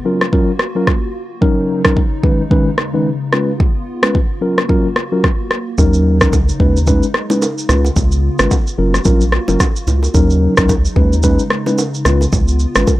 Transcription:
0.05 tine electric piano F#3 C#4 F4 A#4, analog synth pad A#3 F4 F#4
0.21 cross-stick
0.32 tine electric piano F#3 C#4 F4 A#4, kick
0.59 cross-stick
0.76 tine electric piano F#3 C#4 F4 A#4
0.87 kick, cross-stick
1.41 analog synth pad C#3 F#3 D#4, tine electric piano F#3 C#4 D#4 A#4, kick
1.84 tine electric piano F#3 C#4 D#4 A#4, kick, cross-stick
1.97 kick
2.23 analog synth pad D#2 G#3, tine electric piano D#3 G#3 C#4 D#4 B4, kick
2.51 tine electric piano D#3 G#3 C#4 D#4 B4, kick
2.78 cross-stick
2.94 tine electric piano D#3 G#3 C#4 D#4 B4
3.33 tine electric piano G#3 C#4 F4 B4, analog synth pad B3 F4, cross-stick
3.60 kick
4.03 tine electric piano G#3 C#4 F4 B4, cross-stick
4.15 kick
4.41 tine electric piano F#3 C#4 F4 A#4, analog synth pad A#3 F4 F#4
4.58 cross-stick
4.69 tine electric piano F#3 C#4 F4 A#4, kick
4.96 cross-stick
5.12 tine electric piano F#3 C#4 F4 A#4
5.24 kick, cross-stick
5.51 cross-stick
5.78 analog synth bass D#2, analog synth pad C#3 F#3 D#4, tine electric piano F#3 C#4 D#4 A#4, kick, low conga, shaker
5.94 shaker
6.21 analog synth bass C#2, tine electric piano F#3 C#4 D#4 A#4, kick, cross-stick, shaker
6.33 kick, high bongo, shaker
6.49 shaker
6.60 analog synth bass D#2, tine electric piano G#3 C#4 D#4 B4, analog synth pad G#3, kick
6.77 shaker
6.87 tine electric piano G#3 C#4 D#4 B4, kick, low conga, shaker
7.03 shaker
7.14 cross-stick
7.30 tine electric piano G#3 C#4 D#4 B4, low bongo, shaker
7.42 high bongo, shaker
7.58 shaker
7.69 analog synth bass C#2, tine electric piano G#3 C#4 F4 B4, analog synth pad B3 F4, cross-stick, low bongo, low conga, shaker
7.85 high bongo, shaker
7.96 analog synth bass C#2, kick, low conga, shaker
8.12 shaker
8.39 analog synth bass G#1, tine electric piano G#3 C#4 F4 B4, cross-stick, shaker
8.51 kick, high bongo, shaker
8.67 shaker
8.78 analog synth bass F#1, tine electric piano F#3 C#4 F4 A#4, analog synth pad A#3 F4 F#4
8.94 cross-stick, shaker
9.05 analog synth bass A#1, tine electric piano F#3 C#4 F4 A#4, kick, low conga, shaker
9.21 shaker
9.32 cross-stick
9.48 analog synth bass F#1, tine electric piano F#3 C#4 F4 A#4, low bongo, shaker
9.60 kick, cross-stick, high bongo, shaker
9.76 shaker
9.87 analog synth bass C#2, low bongo, low conga, shaker
10.03 high bongo, shaker
10.14 analog synth bass D#2, analog synth pad C#3 F#3 D#4, tine electric piano F#3 C#4 D#4 A#4, kick, low conga, shaker
10.30 shaker
10.57 analog synth bass C#2, tine electric piano F#3 C#4 D#4 A#4, kick, cross-stick, shaker
10.69 kick, high bongo, shaker
10.85 shaker
10.96 analog synth bass D#2, tine electric piano G#3 C#4 D#4 B4, analog synth pad G#3, kick
11.13 shaker
11.23 tine electric piano G#3 C#4 D#4 B4, kick, low conga, shaker
11.39 shaker
11.50 cross-stick
11.66 tine electric piano G#3 C#4 D#4 B4, low bongo, shaker
11.78 high bongo, shaker
11.94 shaker
12.05 analog synth bass C#2, tine electric piano G#3 C#4 F4 B4, analog synth pad B3 F4, cross-stick, low bongo, low conga, shaker
12.21 high bongo, shaker
12.33 analog synth bass C#2, kick, low conga, shaker
12.48 shaker
12.59 shaker
12.75 analog synth bass G#1, tine electric piano G#3 C#4 F4 B4, cross-stick, shaker
12.87 kick, high bongo, shaker

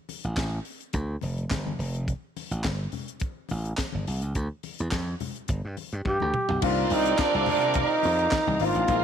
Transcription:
0.09 open hi-hat, muted conga
0.24 slap bass A1, closed hi-hat
0.37 slap bass A1, kick, snare, clap, closed hi-hat, high conga
0.65 open hi-hat
0.80 closed hi-hat
0.93 slap bass D2, kick, closed hi-hat, muted conga
1.21 slap bass F1, open hi-hat, muted conga
1.38 closed hi-hat
1.50 slap bass G1, kick, snare, clap, closed hi-hat, high conga
1.66 high conga
1.79 slap bass F1, open hi-hat
1.94 closed hi-hat
2.08 kick, closed hi-hat, muted conga
2.37 open hi-hat, muted conga
2.51 slap bass A1, closed hi-hat
2.64 slap bass G1, kick, snare, clap, closed hi-hat, high conga
2.92 open hi-hat, low conga
3.08 closed hi-hat
3.20 kick, closed hi-hat, muted conga
3.49 slap bass A1, open hi-hat, muted conga
3.65 closed hi-hat
3.77 kick, snare, clap, closed hi-hat, high conga
3.92 slap bass G1, high conga
4.07 slap bass C2, open hi-hat
4.22 slap bass C#2, closed hi-hat
4.35 slap bass D2, kick, closed hi-hat
4.63 open hi-hat, muted conga
4.79 slap bass E2, closed hi-hat
4.91 slap bass F2, kick, snare, clap, closed hi-hat, high conga
5.20 open hi-hat, low conga
5.36 closed hi-hat
5.48 slap bass G1, kick, closed hi-hat, muted conga
5.65 slap bass G2
5.77 open hi-hat, muted conga
5.92 slap bass G2, closed hi-hat
6.05 slap bass G2, trombone G4, kick, high tom, high conga
6.20 slap bass D2, high conga
6.34 mid tom
6.49 slap bass B1, floor tom
6.61 slap bass C2, grand piano D3 A#3 C4 D4 F4, horn section G3 F4 A#4, violin section C4 D5, trombone F4, string section A#4 F5 A#5 D6, kick, crash
6.68 grand piano D#3
6.90 slap bass C2, trombone D#4, open hi-hat, muted conga
7.05 closed hi-hat
7.18 trombone D4, kick, snare, clap, closed hi-hat, high conga
7.35 slap bass C2
7.46 slap bass C3, open hi-hat, low conga
7.61 closed hi-hat
7.74 kick, closed hi-hat, muted conga, low conga
7.79 trombone D#4
8.03 slap bass F2, open hi-hat, muted conga
8.19 closed hi-hat
8.31 kick, snare, clap, closed hi-hat, high conga
8.47 slap bass C2, high conga
8.60 slap bass G#1, grand piano D#3 A#3 C4 D4 F4, open hi-hat
8.65 trombone F4
8.75 slap bass A1, closed hi-hat
8.88 slap bass A#1, grand piano D#3 G#3 A#3 C4 E4, horn section G#3 F4 C5, violin section F4 F5, string section G#5 C6, kick, closed hi-hat
8.96 grand piano F4

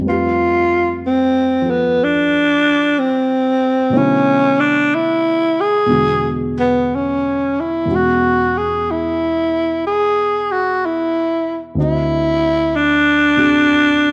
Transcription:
0.00 grand piano F2 G3
0.05 grand piano A3 B4
0.09 tenor saxophone F4, grand piano G4
1.07 tenor saxophone C4
1.62 grand piano F3
1.66 grand piano A4
1.70 tenor saxophone B3
2.04 tenor saxophone D4
2.99 tenor saxophone C4
3.90 grand piano B2 F#3 A3 C#5
3.95 grand piano D3 E4, tenor saxophone C#4
4.60 tenor saxophone D4
4.95 tenor saxophone E4
5.61 tenor saxophone G#4
5.86 grand piano E2 B2 D3 G#3
5.91 grand piano F#4
6.60 tenor saxophone B3
6.95 tenor saxophone C#4
7.60 tenor saxophone E4
7.85 grand piano E2 B2 G#3 C#4
7.90 grand piano F#4
7.96 tenor saxophone F#4
8.57 tenor saxophone G#4
8.91 tenor saxophone E4
9.87 tenor saxophone G#4
10.52 tenor saxophone F#4
10.86 tenor saxophone E4
11.75 grand piano D2 D3 C4 D#5
11.80 tenor saxophone E4, grand piano F#4
12.76 tenor saxophone D4
13.37 grand piano C3 D4 F#4 G#4

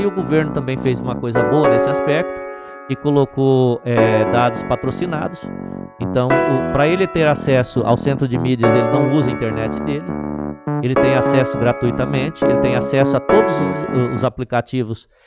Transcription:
Already playing: grand piano D4 F#4 A4 B4
0.18 analog synth bass B1
0.33 analog synth bass B1
0.48 analog synth bass B1
0.77 analog synth bass B1
0.91 analog synth bass B1
1.06 analog synth bass C#2
1.35 analog synth bass B1, grand piano D4 F#4 A4 B4
1.64 grand piano C#4 F#4 G#4 C#5
3.97 analog synth bass F#1, grand piano E4 F#4 A4 C#5
4.26 analog synth bass F#2
4.55 analog synth bass F#1
4.85 analog synth bass F#1
4.99 analog synth bass F#1
5.14 analog synth bass F#1
5.43 analog synth bass F#1
5.57 analog synth bass F#1
5.72 analog synth bass F#1
6.01 analog synth bass F#2
6.30 analog synth bass E1, grand piano E4 F#4 B4 E5
6.59 analog synth bass E2
6.88 analog synth bass E1
7.18 analog synth bass E1
7.32 analog synth bass E1
7.47 analog synth bass E1
7.76 analog synth bass E1
7.90 analog synth bass E1
8.05 analog synth bass E1
8.34 analog synth bass E2
8.63 analog synth bass D2, grand piano D4 F#4 A4 C#5
8.92 analog synth bass D3
9.21 analog synth bass D2
9.51 analog synth bass D2
9.65 analog synth bass D2
9.80 analog synth bass D2
10.09 analog synth bass D2
10.23 analog synth bass D2
10.38 analog synth bass D2
10.67 analog synth bass D3
10.96 analog synth bass C#2, grand piano C#4 E4 G#4 C#5
11.25 analog synth bass C#3
11.54 analog synth bass C#2
11.83 analog synth bass C#2
11.98 analog synth bass C#2
12.13 analog synth bass C#2
12.42 analog synth bass C#2, grand piano C#4 E4 G#4 C#5
12.56 analog synth bass C#2
12.71 analog synth bass C#2
13.00 analog synth bass C#3
13.29 analog synth bass F#1, grand piano E4 F#4 A4 C#5
13.58 analog synth bass F#2
13.87 analog synth bass F#1
14.17 analog synth bass F#1

